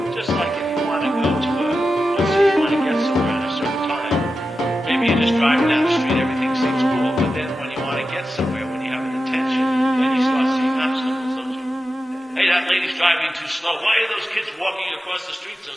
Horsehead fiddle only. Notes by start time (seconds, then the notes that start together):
1.03 C4
1.14 A#3
1.25 C4
1.60 D#4
1.73 F4
2.19 G4
2.56 D#4
2.69 D#4
2.80 C4
2.89 A#3
3.03 C4
4.88 C4
5.01 A#3
5.48 C4
5.61 D#4
5.84 F4
5.96 C4
8.39 C4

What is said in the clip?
Just like if you want to go to a, let's say you want to get somewhere at a certain time, maybe you're just driving down the street, everything seems cool, but then when you want to get somewhere, when you have an intention, then you start seeing obstacles, don't you? Hey, that lady's driving too slow. Why are those kids walking across the street so?